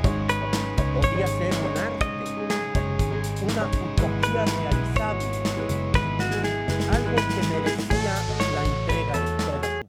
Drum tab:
CC |----------------|----------------|----------------|----------------|
HH |x-x-x-x-x-x-x-x-|x-x-x-x-x-xxx-x-|x-x-x-x-x-xxx-x-|----------------|
CP |----x-------x---|----x-------x---|----x-------x---|----------------|
SD |----o-------o-o-|----o-------o---|----o-------o---|o-ooo-ooo-ooo-oo|
BD |o-----o-o-------|o-----o-o-----o-|o-----o-o-------|o-------o-------|

CC |x---------------|
HH |--x-x-x-x-xxx-x-|
CP |----x-------x---|
SD |----o-------o-o-|
BD |o-----o-o-------|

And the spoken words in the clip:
Podía ser un arte, una utopía realizable, algo que merecía la entrega de toda su